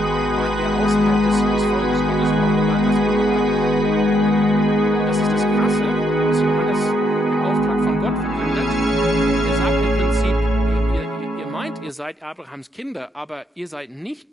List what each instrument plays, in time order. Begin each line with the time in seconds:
Already playing: sub bass G#1, ambient pad D#3 G#3 B3 F#4 B4, glass harmonica G#4 G#5
7.57 sub bass A1, ambient pad E3
7.72 ambient pad A3
7.83 ambient pad C#4
7.95 ambient pad G#4
8.12 ambient pad C#5